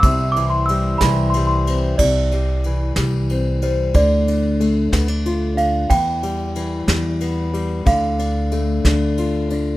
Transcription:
<<
  \new Staff \with { instrumentName = "Celesta" } { \time 6/8 \key c \major \tempo 4. = 61 e'''8 d'''16 c'''16 e'''8 b''8 c'''16 c'''8 r16 | d''2~ d''8 c''8 | d''2~ d''8 f''8 | g''2. |
f''2~ f''8 r8 | }
  \new Staff \with { instrumentName = "Accordion" } { \time 6/8 \key c \major <g e' c'' e''>2. | r2. | r2. | r2. |
r2. | }
  \new Staff \with { instrumentName = "Steel-string acoustic guitar" } { \clef bass \time 6/8 \key c \major << { r4 g4 g8 c'8 | r8 g4 g8 c'8 g8 | r8 d'4 b16 d'16 f'8 d'8 | r8 g4 g8 b8 g8 |
r8 d'4 d'8 f'8 d'8 | } \\ { c8 e4 e4. | c4 e2 | d4 a2 | e,4 e2 |
d4 a2 | } >> }
  \new Staff \with { instrumentName = "Upright bass" } { \clef bass \time 6/8 \key c \major c,4. c,4. | c,4. c,4. | d,4. d,4. | e,4. e,4. |
d,4. d,4. | }
  \new DrumStaff \with { instrumentName = "Drums" } \drummode { \time 6/8 <bd cymr>8 cymr8 cymr8 <bd cymr sn>8 cymr8 cymr8 | <cymc bd>8 cymr8 cymr8 <cymr sn>8 cymr8 cymr8 | <bd cymr>8 cymr8 cymr8 <bd cymr sn>8 cymr8 cymr8 | <bd cymr>8 cymr8 cymr8 <cymr sn>8 cymr8 cymr8 |
<bd cymr>8 cymr8 cymr8 <bd cymr sn>8 cymr8 cymr8 | }
>>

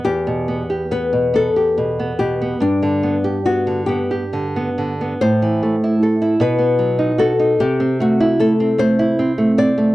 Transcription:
<<
  \new Staff \with { instrumentName = "Nylon-string guitar" } { \time 6/8 \key e \minor \tempo 4. = 48 g'4 b'8 a'4 g'8 | d'4 fis'8 g'4. | c''4. b'4 a'8 | g'8 fis'8 a'8 c''4 d''8 | }
  \new Staff \with { instrumentName = "Nylon-string guitar" } { \time 6/8 \key e \minor e,16 b,16 b16 g'16 b16 b,16 b16 g'16 b,16 b16 b,16 b16 | g,16 d16 b16 g'16 b16 d16 b16 g'16 d16 b16 d16 b16 | a,16 e16 a16 e'16 a'16 e'16 b,16 b16 fis16 dis'16 fis'16 dis'16 | c16 c'16 a16 e'16 a16 c'16 a16 e'16 c'16 a16 c'16 a16 | }
>>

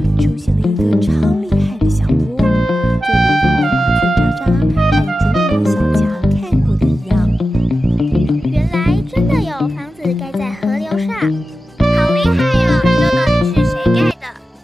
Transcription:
<<
  \new Staff \with { instrumentName = "Trumpet" } { \time 4/4 \key bes \mixolydian \tempo 4 = 102 r1 | c''4 g''4 f''4. r8 | ees''16 g''16 f''8 ees''16 d''16 c''4 r4. | r1 |
r1 | d''8. bes'16 c''8. c''8. d''8 c''4 | }
  \new Staff \with { instrumentName = "Clean electric guitar" } { \clef bass \time 4/4 \key bes \mixolydian r16 d8 r16 f8 g8 aes8 g8 ees8 c8 | aes8 f8 r8 d16 f16 d16 c8 f16 d8 f16 ees16~ | ees16 d8 r16 f8 g8 aes8 g8 c8 c8 | aes8 f8 c8 d16 f16 d16 c8 f16 d8 f16 ees16~ |
ees16 d8 r16 f8 g8 aes8 g8 ees8 r8 | r8 f8 c8 d16 f16 d16 c8 f16 d8 f16 ees16 | }
  \new Staff \with { instrumentName = "Fingered electric bass" } { \clef bass \time 4/4 \key bes \mixolydian aes,,8 r16 g,,16 r16 aes,8 ees,8 r16 g,,16 r16 aes,,8 ees,16 r16 | bes,,8 r16 bes,,16 r16 bes,,16 r16 d,16 r8 bes,,16 r16 bes,,16 r16 bes,,8 | aes,,8 r16 g,,16 r16 aes,8 ees,8 r16 g,,16 r16 aes,,8 ees,16 r16 | bes,,8 r16 bes,,16 r16 bes,,16 r16 d,16 r8 bes,,16 r16 bes,,16 r16 bes,,8 |
r1 | bes,,8 r16 f,16 r16 bes,,8 bes,,8 r16 bes,,16 r16 bes,,16 r16 bes,8 | }
>>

